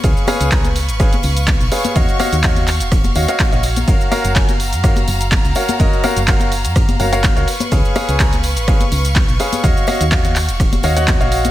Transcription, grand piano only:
X:1
M:4/4
L:1/16
Q:"Swing 16ths" 1/4=125
K:F#
V:1 name="Grand piano"
[GBce]2 [GBce]2 [Bca] z3 [GBce] z4 z [GBce]2 | [Fcde]2 [Fcde] z [Fcde]2 z4 [Fcde] [Fcde]2 [Fcde] z2 | [FAce]2 [FAce]2 [FAcg] z3 [FAce] z4 z [FAce]2 | [FAcd]2 [FAce] z [FAce]2 z4 [FAce] [FAce]2 [FAce] z2 |
[GBce]2 [GBce]2 [GBca] z3 [GBce] z4 z [GBce]2 | [Fcde]2 [Fcde] z [Fcde]2 z4 [Fcde] [Fcdf]2 [Fcde]3 |]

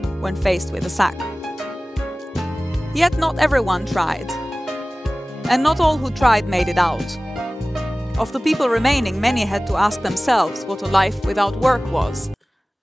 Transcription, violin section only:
X:1
M:4/4
L:1/8
Q:"Swing 16ths" 1/4=78
K:Bbdor
V:1 name="Violin section"
[Eda]6 [=Aec']2 | [Fda]8 | [G,eb]6- [G,eb] [Ecg]- | [Ecg]6 [=Dcg]2 |]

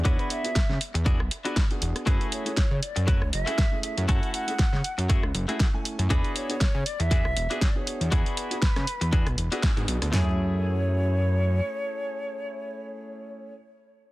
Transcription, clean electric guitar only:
X:1
M:4/4
L:1/16
Q:"Swing 16ths" 1/4=119
K:F#m
V:1 name="Clean electric guitar"
[DEFB]4 z4 [DEFG] z2 [DEFB] z4 | [A,EFG]4 z4 [A,EFB] z2 [A,EFG] z4 | [A,EFA]4 z4 [A,EFG] z2 [A,EFG] z4 | [DEFG]4 z4 [DEFG] z2 [DEFG] z4 |
[DEFG]4 z4 [DEFG] z2 [DEFG] z4 | [A,EG]16- | [A,EG]16 |]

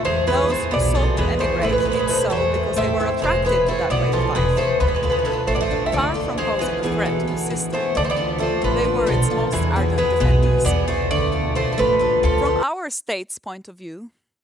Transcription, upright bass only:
X:1
M:7/8
L:1/8
Q:1/4=133
K:Ephr
V:1 name="Upright bass" clef=bass
E,,3 B,,,2 E,, z | A,,,3 E,,2 A,,, z | E,,,3 B,,,2 E,,, z | D,,3 A,,,2 D,, z |
z6 z | D,,3 A,,,2 B,,, z | E,,3 B,,,2 E,, z | D,,3 A,,,2 D,, z |]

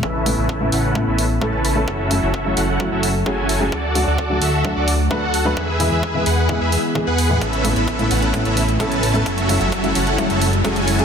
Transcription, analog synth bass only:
X:1
M:4/4
L:1/16
Q:1/4=130
K:A
V:1 name="Analog synth bass" clef=bass
A,,,3 A,,,3 A,,,3 A,,,3 A,,,4 | F,,,3 F,,,3 F,,,3 F,,,3 F,,,4 | D,,3 D,,3 D,,3 D,,3 D,,4 | E,,3 E,,3 E,,3 E,, z3 E,,3 |
A,,,3 A,,,3 A,,,3 A,,,3 A,,,4 | F,,,3 F,,,3 F,,,3 F,,,3 F,,,4 |]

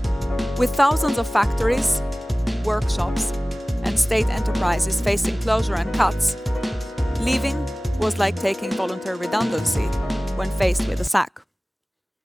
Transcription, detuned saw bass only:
X:1
M:4/4
L:1/16
Q:1/4=173
K:F#
V:1 name="Detuned saw bass" clef=bass
F,,,8 z8 | F,,,8 z2 A,,,6 | F,,,8 z2 A,,,4 F,,, C,, | G,,,8 A,,,8 |
G,,,8 z8 | C,,8 z2 E,,6 | z16 | F,,,8 G,,,8 |]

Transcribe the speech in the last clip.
With thousands of factories, workshops, and state enterprises facing closure and cuts, leaving was like taking voluntary redundancy when faced with a sack.